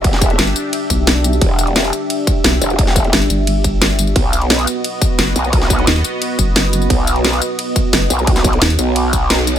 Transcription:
<<
  \new Staff \with { instrumentName = "Analog synth pad" } { \time 4/4 \key e \minor \tempo 4 = 175 <d' g' e''>1~ | <d' g' e''>1~ | <d' g' e''>1 | <b fis' dis''>1~ |
<b fis' dis''>1~ | <b fis' dis''>1~ | <b fis' dis''>1 | }
  \new Staff \with { instrumentName = "Wobble bass" } { \clef bass \time 4/4 \key e \minor e,,4 r2. | e,,4. r2 e,,8~ | e,,4 r2. | b,,4. r2 b,,8~ |
b,,4 r2. | b,,4. r2 b,,8~ | b,,4 r8 b,,2~ b,,8 | }
  \new Staff \with { instrumentName = "Wobble bass" } { \clef bass \time 4/4 \key e \minor r4 g,,8 r4 b,,4. | r2. b,,8 r8 | r4 g,,8 g,,2~ g,,8 | r2. fis,,8 r8 |
r4 dis,8 r4 fis,,4. | r2. fis,,8 r8 | r4 dis,8 r2 r8 | }
  \new DrumStaff \with { instrumentName = "Drums" } \drummode { \time 4/4 <hh bd cymr>16 sn16 <hh bd tamb>16 hh16 <hh cymr sn>16 tamb16 <hh tamb>8 <hh cymr>8 <hh bd tamb>8 <hh cymr sn>8 <hh tamb>16 tamb16 | <hh bd cymr>8 <hh tamb>16 hh16 <hh cymr sn>16 tamb16 <hh tamb>8 <hh cymr>8 <hh bd tamb>8 <hh cymr sn>8 <hh tamb>16 tamb16 | <hh bd cymr>16 sn16 <hh bd tamb>16 hh16 <hh cymr sn>16 tamb16 <hh tamb>8 <hh cymr>8 <hh bd tamb>8 <hh cymr sn>8 <hh tamb>16 tamb16 | <hh bd cymr>8 <hh tamb>16 hh16 <hh cymr sn>16 tamb16 <hh tamb>8 <hh cymr>8 <hh bd tamb>8 <hh cymr sn>8 <hh tamb>16 tamb16 |
<hh bd cymr>16 sn16 <hh bd tamb>16 hh16 <hh cymr sn>16 tamb16 <hh tamb>8 <hh cymr>8 <hh bd tamb>8 <hh cymr sn>8 <hh tamb>16 tamb16 | <hh bd cymr>8 <hh tamb>16 hh16 <hh cymr sn>16 tamb16 <hh tamb>8 <hh cymr>8 <hh bd tamb>8 <hh cymr sn>8 <hh tamb>16 tamb16 | <hh bd cymr>16 <sn tamb>16 <hh bd tamb>16 hh16 <hh cymr sn>16 <hh tamb>16 <hh tamb>8 <hh cymr>8 <hh bd tamb>8 <hh cymr sn>16 hh16 <hh tamb>8 | }
>>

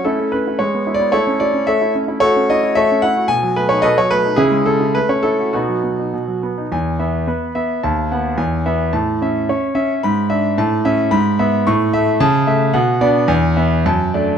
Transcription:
<<
  \new Staff \with { instrumentName = "Grand piano" } { \time 2/4 \key a \major \tempo 4 = 109 <cis' e' a'>8 b'8 \tuplet 3/2 { cis''4 d''8 } | <e' a' cis''>8 d''8 <a' cis'' e''>8 r8 | \key e \major <fis' a' cis''>8 dis''8 <a' cis'' e''>8 fis''8 | gis''8 b'16 cis''16 <a' b' dis''>16 cis''16 b'8 |
<cis' e' gis'>8 a'8 b'16 cis''16 a'8 | <b dis' fis'>4. r8 | gis''8 e''8 b'8 e''8 | a''8 fis''8 gis''8 e''8 |
a''8 e''8 cis''8 e''8 | b''8 e''8 a''8 e''8 | \key a \major b''8 e''8 cis'''8 e''8 | a''8 e''8 fis''8 d''8 |
gis''8 e''8 a''8 d''8 | }
  \new Staff \with { instrumentName = "Grand piano" } { \time 2/4 \key a \major a16 a16 cis'16 e'16 gis16 b16 e'16 b16 | a16 cis'16 e'16 cis'16 a16 e'16 cis'16 e'16 | \key e \major a16 cis'16 e'16 fis'16 a16 cis'16 e'16 fis'16 | b,16 fis16 a16 dis'16 b,16 fis16 a16 dis'16 |
cis16 gis16 cis'16 e'16 a16 cis'16 e'16 fis'16 | b,16 fis16 b16 dis'16 b,16 fis16 b16 dis'16 | e,8 b8 b8 b8 | dis,8 b8 e,8 b8 |
a,8 cis'8 cis'8 cis'8 | gis,8 d'8 a,8 cis'8 | \key a \major gis,8 b8 a,8 a8 | cis8 a8 b,8 <b d'>8 |
e,8 b8 fis,8 <a d'>8 | }
>>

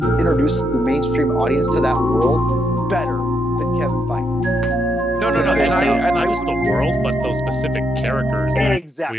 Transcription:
<<
  \new Staff \with { instrumentName = "Pipe organ" } { \time 4/4 \key f \phrygian \tempo 4 = 55 << { a'4. f'16 ges'16 f'4. r8 | des''4 f''4 ees''4.~ ees''16 d''16 | } \\ { bes,16 f16 ees'16 c'8 f16 ees'16 c'16 bes,16 f16 ees'16 c'8 f16 ees'16 c'16 | bes,16 bes16 f'16 des'8 bes16 f'16 des'16 c16 a16 ees'16 c'8 a16 ees'16 c'16 | } >> }
  \new Staff \with { instrumentName = "Pipe organ" } { \clef bass \time 4/4 \key f \phrygian bes,,2 bes,,2 | bes,,2 c,2 | }
>>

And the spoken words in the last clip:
introduce the mainstream audience to that world better than Kevin Feige. No, no, no, and I and not I just the world, but those specific characters that Exactly.